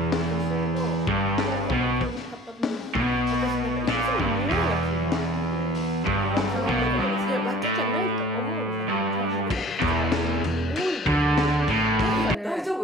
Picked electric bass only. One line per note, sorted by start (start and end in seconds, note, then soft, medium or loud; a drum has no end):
0.00 1.04 E1 medium
1.07 1.66 G1 medium
1.69 1.99 B1 medium
2.95 3.85 B1 medium
3.88 4.18 A#1 loud
4.20 4.49 G1 medium
4.51 6.04 E1 medium
6.06 6.66 G1 medium
6.70 6.99 B1 medium
9.51 muted picked electric bass stroke soft
9.82 10.40 E1 loud
10.44 10.73 E1 medium
10.76 muted picked electric bass stroke soft
11.06 11.64 D2 medium
11.68 12.26 A1 medium
12.30 12.35 B1 loud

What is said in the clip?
女性のそのコンサバ系の方、うん。私なんかいつも匂いが気になっててあ脇じゃないと思うんだけど多分肌の露出がうん。多い分。なんかねえ大丈夫？